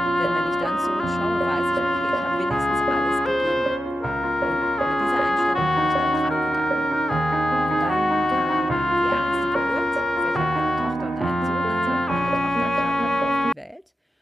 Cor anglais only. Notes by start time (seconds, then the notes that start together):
Already playing: F4
0.64 D#4
1.00 F4
2.51 G#4
3.26 C5
4.02 A#4
4.78 G#4
5.55 F#4
6.30 A#4
7.09 G#4
7.89 F#4
8.70 F4
9.55 A#4
10.36 F#4
11.19 F4
12.08 C#4